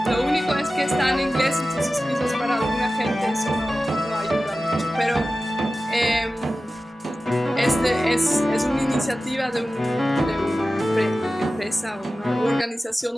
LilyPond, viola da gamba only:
\new Staff \with { instrumentName = "Viola da gamba" } { \clef bass \time 6/8 \key a \mixolydian \tempo 4. = 95 fis4. fis4. | e4. cis8 b8 cis'8 | a4 g8 a4 cis8 | e4 d8 e4. |
a2~ a8 r8 | r2 b,8. cis16 | e,4. d,4 cis8 | r2 b,8 cis8 |
e,8 fis,8 g,8 a,4 fis,8 | r2 b,8 cis8 | }